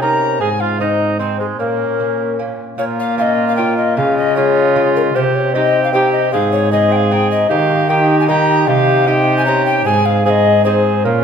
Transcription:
0.00 0.36 C3 medium
0.00 0.42 C3 medium
0.00 0.37 C4 soft
0.00 0.41 C#4 medium
0.00 0.37 D#4 medium
0.00 0.40 A#4 medium
0.00 0.42 A#5 medium
0.39 1.59 G#2 medium
0.39 1.55 G#2 soft
0.39 0.79 C4 medium
0.39 0.50 G#4 medium
0.39 0.62 G#5 medium
0.60 0.80 F4 medium
0.60 0.79 F5 medium
0.79 1.15 G#3 soft
0.79 1.18 C4 medium
0.79 1.16 C4 soft
0.79 1.18 D#4 medium
0.79 1.16 D#4 soft
0.79 1.18 D#5 medium
1.19 1.55 G#3 soft
1.19 1.39 C4 medium
1.19 1.61 C4 medium
1.19 1.55 C4 soft
1.19 1.56 D#4 soft
1.19 1.39 C5 medium
1.39 1.58 G#3 medium
1.39 1.46 G#4 medium
1.59 2.57 A#2 medium
1.59 2.55 A#2 soft
1.59 2.37 A#3 medium
1.59 2.59 C#4 medium
1.59 2.38 A#4 medium
2.00 2.35 A#3 soft
2.00 2.36 C#4 soft
2.39 2.75 A#3 soft
2.39 2.75 C#4 soft
2.78 3.93 A#2 medium
2.78 3.99 A#2 medium
2.78 4.00 A#3 medium
2.78 3.93 F4 medium
2.78 2.85 C#5 loud
3.00 3.18 F5 loud
3.18 3.53 A#3 medium
3.18 3.54 C#4 medium
3.18 3.54 F4 medium
3.18 3.23 F5 loud
3.22 3.47 D#5 loud
3.48 3.56 F5 loud
3.56 3.93 A#3 medium
3.56 3.93 C#4 medium
3.56 3.94 F4 medium
3.56 3.76 G5 medium
3.77 3.96 D#5 medium
3.97 5.11 C#3 medium
3.97 5.14 C#3 medium
3.97 4.37 G#3 medium
3.97 4.36 F4 medium
3.97 4.16 F5 loud
4.17 4.36 D#5 loud
4.37 4.72 G#3 soft
4.37 5.17 G#3 medium
4.37 4.72 F4 medium
4.37 5.17 F4 medium
4.37 4.94 C#5 loud
4.76 5.11 G#3 medium
4.76 5.11 F4 medium
4.96 5.02 A#4 medium
5.15 6.35 C3 medium
5.15 6.29 C3 medium
5.15 5.53 C4 medium
5.15 5.54 G4 medium
5.15 5.36 C5 loud
5.35 5.55 C#5 loud
5.54 5.92 C4 medium
5.54 5.90 C4 medium
5.54 5.90 D#4 medium
5.54 5.93 G4 medium
5.54 5.91 G4 medium
5.54 5.83 D#5 loud
5.84 5.92 F5 loud
5.92 6.31 C4 medium
5.92 6.29 C4 medium
5.92 6.29 D#4 medium
5.92 6.32 G4 medium
5.92 6.30 G4 medium
5.92 6.11 G5 loud
6.12 6.31 D#5 medium
6.32 7.50 G#2 medium
6.32 7.47 G#2 medium
6.32 6.71 C4 medium
6.32 6.71 G#4 medium
6.32 6.51 F5 loud
6.52 6.71 C#5 loud
6.72 7.49 C4 medium
6.72 7.08 C4 medium
6.72 7.08 D#4 soft
6.72 7.49 G#4 medium
6.72 7.08 G#4 medium
6.72 6.94 D#5 loud
6.92 6.97 G5 medium
6.96 7.13 F5 loud
7.11 7.46 C4 medium
7.11 7.47 D#4 medium
7.11 7.47 G#4 medium
7.11 7.30 G5 loud
7.31 7.52 D#5 loud
7.49 8.70 D#3 medium
7.49 8.64 D#3 medium
7.49 7.86 D#4 medium
7.49 7.86 G4 medium
7.49 7.90 F5 loud
7.89 8.25 A#3 medium
7.89 8.28 D#4 medium
7.89 8.25 D#4 medium
7.89 8.28 G4 medium
7.89 8.25 G4 medium
7.89 8.19 G5 loud
8.20 8.27 G#5 loud
8.28 8.64 A#3 medium
8.28 8.67 D#4 medium
8.28 8.64 D#4 medium
8.28 8.68 G4 medium
8.28 8.64 G4 medium
8.28 8.69 A#5 loud
8.67 9.81 C3 medium
8.67 9.85 C3 medium
8.67 9.06 D#4 medium
8.67 9.06 G4 medium
8.67 9.09 F5 loud
9.07 9.43 C4 medium
9.07 9.47 D#4 medium
9.07 9.43 D#4 medium
9.07 9.88 G4 medium
9.07 9.43 G4 medium
9.07 9.37 G5 loud
9.37 9.45 G#5 loud
9.45 9.83 C4 medium
9.45 9.87 C#4 medium
9.45 9.83 D#4 medium
9.45 9.83 G4 medium
9.45 9.65 A#5 loud
9.66 9.85 G5 loud
9.85 11.06 G#2 medium
9.85 11.01 G#2 medium
9.85 10.25 C4 medium
9.85 10.25 G#4 medium
9.85 10.07 G#5 loud
10.06 10.25 F5 loud
10.25 10.64 C4 medium
10.25 10.61 C4 medium
10.25 10.62 D#4 medium
10.25 10.64 G#4 medium
10.25 10.62 G#4 medium
10.25 10.31 F5 loud
10.30 10.64 D#5 loud
10.65 11.07 C4 medium
10.65 11.02 C4 medium
10.65 11.01 D#4 medium
10.65 11.04 G#4 medium
10.65 11.02 G#4 medium
10.65 11.06 C5 medium
11.05 11.23 A#2 medium
11.05 11.23 C#4 medium
11.05 11.23 F4 medium
11.05 11.23 A#4 medium

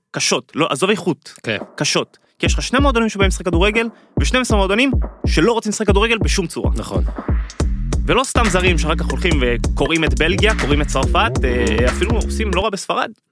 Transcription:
0.74 closed hi-hat medium
1.07 closed hi-hat medium
1.38 closed hi-hat medium
1.60 clap loud
1.60 closed hi-hat medium
1.93 closed hi-hat medium
2.24 closed hi-hat medium
2.46 kick loud
2.46 closed hi-hat medium
2.78 kick loud
2.78 closed hi-hat medium
3.10 closed hi-hat medium
3.21 kick medium
3.31 closed hi-hat medium
3.53 kick loud
3.53 closed hi-hat loud
3.64 clap medium
3.64 closed hi-hat medium
3.74 clap loud
4.07 closed hi-hat medium
4.17 kick loud
4.17 closed hi-hat medium
4.50 kick loud
4.50 closed hi-hat medium
4.81 closed hi-hat medium
4.93 kick medium
5.03 clap loud
5.03 closed hi-hat medium
5.24 kick loud
5.36 closed hi-hat medium
5.67 closed hi-hat medium
5.88 kick loud
5.88 closed hi-hat medium
6.21 kick loud
6.21 closed hi-hat medium
6.53 closed hi-hat medium
6.64 kick medium
6.74 closed hi-hat medium
6.96 kick loud
6.96 closed hi-hat loud
7.07 clap medium
7.07 closed hi-hat medium
7.17 clap loud
7.28 kick loud
7.50 closed hi-hat medium
7.60 7.83 D#1 loud
7.60 kick loud
7.60 closed hi-hat medium
7.81 7.92 F#1 loud
7.93 8.13 D#1 loud
7.93 kick loud
7.93 closed hi-hat medium
8.24 closed hi-hat medium
8.35 8.59 D#1 loud
8.35 kick medium
8.46 clap loud
8.46 closed hi-hat medium
8.53 closed hi-hat medium
8.57 8.67 D#2 loud
8.57 closed hi-hat soft
8.67 9.29 A#1 loud
8.67 kick medium
8.78 closed hi-hat medium
9.10 cross-stick loud
9.10 closed hi-hat medium
9.31 9.63 D#1 loud
9.31 kick loud
9.31 closed hi-hat medium
9.64 9.85 D#1 loud
9.64 kick loud
9.64 closed hi-hat medium
9.86 cross-stick medium
9.96 closed hi-hat medium
10.07 10.30 D#1 loud
10.07 kick medium
10.17 closed hi-hat medium
10.28 10.38 A#2 medium
10.38 10.61 A#1 loud
10.38 kick loud
10.38 closed hi-hat loud
10.50 clap medium
10.50 closed hi-hat medium
10.60 10.71 E1 loud
10.60 clap loud
10.71 10.94 D#1 loud
10.71 kick loud
10.93 11.02 A#1 loud
10.93 closed hi-hat medium
11.03 11.26 C#2 loud
11.03 kick loud
11.03 closed hi-hat medium
11.24 11.35 C#3 loud
11.35 11.77 C#2 loud
11.35 kick loud
11.35 closed hi-hat medium
11.67 closed hi-hat medium
11.78 12.09 C#2 loud
11.78 kick medium
11.88 clap loud
11.88 closed hi-hat medium
11.96 closed hi-hat medium
12.03 closed hi-hat soft
12.10 12.62 C#2 loud
12.10 kick loud
12.21 closed hi-hat medium
12.53 cross-stick loud
12.53 closed hi-hat medium

